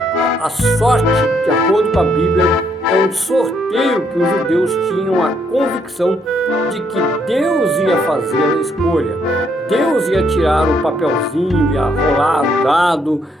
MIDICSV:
0, 0, Header, 1, 4, 480
1, 0, Start_track
1, 0, Key_signature, 0, "minor"
1, 0, Tempo, 447094
1, 633, Time_signature, 3, 2, 24, 8
1, 2555, Tempo, 455927
1, 3516, Key_signature, 0, "major"
1, 13438, End_track
2, 0, Start_track
2, 0, Title_t, "Clarinet"
2, 0, Program_c, 0, 71
2, 0, Note_on_c, 0, 76, 78
2, 365, Note_off_c, 0, 76, 0
2, 662, Note_on_c, 0, 71, 100
2, 821, Note_off_c, 0, 71, 0
2, 831, Note_on_c, 0, 71, 52
2, 919, Note_on_c, 0, 69, 88
2, 935, Note_off_c, 0, 71, 0
2, 1126, Note_off_c, 0, 69, 0
2, 1133, Note_on_c, 0, 72, 97
2, 1608, Note_on_c, 0, 64, 85
2, 1625, Note_off_c, 0, 72, 0
2, 1861, Note_on_c, 0, 69, 86
2, 1877, Note_off_c, 0, 64, 0
2, 3044, Note_off_c, 0, 69, 0
2, 3510, Note_on_c, 0, 64, 76
2, 3768, Note_on_c, 0, 67, 66
2, 3783, Note_off_c, 0, 64, 0
2, 3979, Note_on_c, 0, 71, 72
2, 3995, Note_off_c, 0, 67, 0
2, 4222, Note_on_c, 0, 72, 60
2, 4238, Note_off_c, 0, 71, 0
2, 4459, Note_off_c, 0, 72, 0
2, 4466, Note_on_c, 0, 72, 83
2, 4700, Note_off_c, 0, 72, 0
2, 4729, Note_on_c, 0, 71, 72
2, 4969, Note_on_c, 0, 69, 88
2, 4985, Note_off_c, 0, 71, 0
2, 5213, Note_on_c, 0, 67, 72
2, 5229, Note_off_c, 0, 69, 0
2, 5433, Note_off_c, 0, 67, 0
2, 5439, Note_on_c, 0, 65, 53
2, 6122, Note_off_c, 0, 65, 0
2, 6411, Note_on_c, 0, 69, 76
2, 6519, Note_off_c, 0, 69, 0
2, 6635, Note_on_c, 0, 71, 82
2, 7110, Note_on_c, 0, 69, 60
2, 7125, Note_off_c, 0, 71, 0
2, 7351, Note_off_c, 0, 69, 0
2, 7369, Note_on_c, 0, 69, 76
2, 7635, Note_on_c, 0, 72, 73
2, 7651, Note_off_c, 0, 69, 0
2, 7852, Note_on_c, 0, 74, 92
2, 7868, Note_off_c, 0, 72, 0
2, 8333, Note_on_c, 0, 71, 73
2, 8349, Note_off_c, 0, 74, 0
2, 8591, Note_on_c, 0, 69, 64
2, 8606, Note_off_c, 0, 71, 0
2, 8816, Note_off_c, 0, 69, 0
2, 8825, Note_on_c, 0, 67, 77
2, 9159, Note_off_c, 0, 67, 0
2, 9304, Note_on_c, 0, 65, 90
2, 9535, Note_on_c, 0, 69, 66
2, 9551, Note_off_c, 0, 65, 0
2, 9797, Note_on_c, 0, 71, 74
2, 9813, Note_off_c, 0, 69, 0
2, 10011, Note_off_c, 0, 71, 0
2, 10017, Note_on_c, 0, 72, 60
2, 10238, Note_off_c, 0, 72, 0
2, 10269, Note_on_c, 0, 72, 69
2, 10485, Note_on_c, 0, 71, 67
2, 10501, Note_off_c, 0, 72, 0
2, 10732, Note_on_c, 0, 69, 86
2, 10748, Note_off_c, 0, 71, 0
2, 10984, Note_on_c, 0, 67, 64
2, 11000, Note_off_c, 0, 69, 0
2, 11236, Note_on_c, 0, 65, 57
2, 11252, Note_off_c, 0, 67, 0
2, 11952, Note_off_c, 0, 65, 0
2, 12174, Note_on_c, 0, 62, 77
2, 12406, Note_on_c, 0, 67, 66
2, 12422, Note_off_c, 0, 62, 0
2, 12640, Note_on_c, 0, 71, 72
2, 12656, Note_off_c, 0, 67, 0
2, 13010, Note_on_c, 0, 69, 59
2, 13026, Note_off_c, 0, 71, 0
2, 13121, Note_off_c, 0, 69, 0
2, 13127, Note_on_c, 0, 67, 82
2, 13438, Note_off_c, 0, 67, 0
2, 13438, End_track
3, 0, Start_track
3, 0, Title_t, "Accordion"
3, 0, Program_c, 1, 21
3, 146, Note_on_c, 1, 59, 71
3, 152, Note_on_c, 1, 64, 57
3, 161, Note_on_c, 1, 68, 70
3, 372, Note_off_c, 1, 59, 0
3, 375, Note_off_c, 1, 64, 0
3, 380, Note_off_c, 1, 68, 0
3, 1105, Note_on_c, 1, 60, 55
3, 1110, Note_on_c, 1, 64, 62
3, 1125, Note_on_c, 1, 69, 76
3, 1332, Note_off_c, 1, 60, 0
3, 1334, Note_off_c, 1, 64, 0
3, 1341, Note_off_c, 1, 69, 0
3, 1585, Note_on_c, 1, 60, 65
3, 1593, Note_on_c, 1, 64, 57
3, 1602, Note_on_c, 1, 69, 76
3, 1812, Note_off_c, 1, 60, 0
3, 1815, Note_off_c, 1, 64, 0
3, 1820, Note_off_c, 1, 69, 0
3, 2545, Note_on_c, 1, 60, 73
3, 2554, Note_on_c, 1, 64, 64
3, 2560, Note_on_c, 1, 69, 85
3, 2771, Note_off_c, 1, 60, 0
3, 2776, Note_off_c, 1, 64, 0
3, 2779, Note_off_c, 1, 69, 0
3, 3023, Note_on_c, 1, 60, 71
3, 3033, Note_on_c, 1, 64, 65
3, 3041, Note_on_c, 1, 69, 85
3, 3252, Note_off_c, 1, 60, 0
3, 3257, Note_off_c, 1, 64, 0
3, 3261, Note_off_c, 1, 69, 0
3, 3996, Note_on_c, 1, 60, 49
3, 4000, Note_on_c, 1, 64, 51
3, 4012, Note_on_c, 1, 67, 58
3, 4219, Note_off_c, 1, 60, 0
3, 4222, Note_off_c, 1, 64, 0
3, 4228, Note_off_c, 1, 67, 0
3, 4471, Note_on_c, 1, 60, 52
3, 4480, Note_on_c, 1, 64, 51
3, 4493, Note_on_c, 1, 67, 57
3, 4696, Note_off_c, 1, 60, 0
3, 4700, Note_off_c, 1, 64, 0
3, 4707, Note_off_c, 1, 67, 0
3, 5421, Note_on_c, 1, 57, 51
3, 5426, Note_on_c, 1, 60, 48
3, 5443, Note_on_c, 1, 65, 55
3, 5650, Note_off_c, 1, 57, 0
3, 5653, Note_off_c, 1, 60, 0
3, 5661, Note_off_c, 1, 65, 0
3, 5906, Note_on_c, 1, 57, 52
3, 5912, Note_on_c, 1, 60, 43
3, 5919, Note_on_c, 1, 65, 56
3, 6133, Note_off_c, 1, 57, 0
3, 6136, Note_off_c, 1, 60, 0
3, 6140, Note_off_c, 1, 65, 0
3, 6866, Note_on_c, 1, 57, 56
3, 6877, Note_on_c, 1, 62, 50
3, 6884, Note_on_c, 1, 65, 50
3, 7095, Note_off_c, 1, 57, 0
3, 7100, Note_off_c, 1, 62, 0
3, 7104, Note_off_c, 1, 65, 0
3, 7352, Note_on_c, 1, 57, 58
3, 7353, Note_on_c, 1, 62, 52
3, 7365, Note_on_c, 1, 65, 64
3, 7579, Note_off_c, 1, 57, 0
3, 7580, Note_off_c, 1, 62, 0
3, 7586, Note_off_c, 1, 65, 0
3, 8303, Note_on_c, 1, 59, 58
3, 8323, Note_on_c, 1, 62, 49
3, 8331, Note_on_c, 1, 67, 58
3, 8537, Note_off_c, 1, 59, 0
3, 8547, Note_off_c, 1, 62, 0
3, 8551, Note_off_c, 1, 67, 0
3, 8787, Note_on_c, 1, 59, 61
3, 8796, Note_on_c, 1, 62, 54
3, 8804, Note_on_c, 1, 67, 66
3, 9022, Note_off_c, 1, 59, 0
3, 9027, Note_off_c, 1, 62, 0
3, 9031, Note_off_c, 1, 67, 0
3, 9747, Note_on_c, 1, 57, 48
3, 9762, Note_on_c, 1, 60, 55
3, 9775, Note_on_c, 1, 65, 50
3, 9986, Note_off_c, 1, 57, 0
3, 9994, Note_off_c, 1, 60, 0
3, 10000, Note_off_c, 1, 65, 0
3, 10234, Note_on_c, 1, 57, 57
3, 10243, Note_on_c, 1, 60, 48
3, 10256, Note_on_c, 1, 65, 58
3, 10470, Note_off_c, 1, 57, 0
3, 10475, Note_off_c, 1, 60, 0
3, 10481, Note_off_c, 1, 65, 0
3, 11181, Note_on_c, 1, 57, 52
3, 11191, Note_on_c, 1, 62, 50
3, 11203, Note_on_c, 1, 65, 60
3, 11424, Note_off_c, 1, 57, 0
3, 11429, Note_off_c, 1, 62, 0
3, 11435, Note_off_c, 1, 65, 0
3, 11676, Note_on_c, 1, 57, 59
3, 11685, Note_on_c, 1, 62, 48
3, 11686, Note_on_c, 1, 65, 59
3, 11909, Note_off_c, 1, 57, 0
3, 11913, Note_off_c, 1, 62, 0
3, 11914, Note_off_c, 1, 65, 0
3, 12633, Note_on_c, 1, 59, 61
3, 12646, Note_on_c, 1, 62, 51
3, 12648, Note_on_c, 1, 67, 63
3, 12860, Note_off_c, 1, 59, 0
3, 12866, Note_off_c, 1, 62, 0
3, 12867, Note_off_c, 1, 67, 0
3, 13109, Note_on_c, 1, 59, 59
3, 13118, Note_on_c, 1, 62, 58
3, 13122, Note_on_c, 1, 67, 69
3, 13336, Note_off_c, 1, 59, 0
3, 13340, Note_off_c, 1, 62, 0
3, 13342, Note_off_c, 1, 67, 0
3, 13438, End_track
4, 0, Start_track
4, 0, Title_t, "Upright bass"
4, 0, Program_c, 2, 32
4, 635, Note_on_c, 2, 33, 88
4, 1258, Note_off_c, 2, 33, 0
4, 2079, Note_on_c, 2, 40, 99
4, 2705, Note_off_c, 2, 40, 0
4, 9290, Note_on_c, 2, 41, 66
4, 9919, Note_off_c, 2, 41, 0
4, 10731, Note_on_c, 2, 38, 69
4, 11358, Note_off_c, 2, 38, 0
4, 12159, Note_on_c, 2, 31, 77
4, 12779, Note_off_c, 2, 31, 0
4, 13438, End_track
0, 0, End_of_file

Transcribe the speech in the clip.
A sorte, de acordo com a Bíblia, é um sorteio que os judeus tinham a convicção de que Deus ia fazer a escolha. Deus ia tirar o papelzinho, ia rolar o dado,